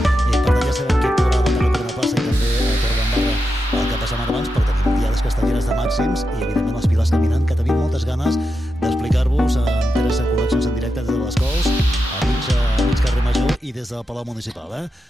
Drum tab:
HH |xxx-xxx-xxx-xxx-|----------------|----------------|----------------|
SD |----r-----o-r--o|----------------|----------------|----------------|
BD |o--o--o---------|----------------|----------------|----------------|

HH |----------------|x-x-x-x-x-x-x-x-|
SD |----------------|------o--------o|
BD |----------------|o--o-------o----|